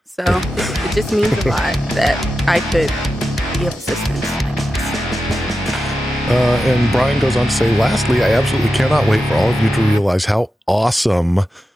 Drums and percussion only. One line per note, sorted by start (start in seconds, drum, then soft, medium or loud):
0.27 kick medium
0.27 ride medium
0.43 kick medium
0.43 ride medium
0.59 snare loud
0.59 ride loud
0.76 kick loud
0.76 ride medium
0.92 kick medium
0.92 ride loud
1.09 snare soft
1.09 ride medium
1.25 snare loud
1.25 ride loud
1.41 kick medium
1.41 ride medium
1.51 snare soft
1.58 kick loud
1.58 ride loud
1.74 kick medium
1.74 ride medium
1.91 snare loud
1.91 ride loud
2.07 kick medium
2.07 ride medium
2.23 kick medium
2.23 ride medium
2.39 kick medium
2.39 ride medium
2.55 snare loud
2.55 ride loud
2.72 kick medium
2.72 ride medium
2.81 snare soft
2.88 kick loud
2.88 ride loud
3.05 kick loud
3.05 ride medium
3.21 snare loud
3.21 ride loud
3.38 kick medium
3.38 ride medium
3.54 kick medium
3.54 ride loud
3.71 ride medium
3.88 snare loud
3.88 ride loud
4.06 kick loud
4.06 ride medium
4.15 snare soft
4.23 snare medium
4.40 kick medium
4.58 snare medium
4.75 kick medium
4.94 snare medium
5.12 snare medium
5.31 snare loud
5.50 snare medium
5.68 snare medium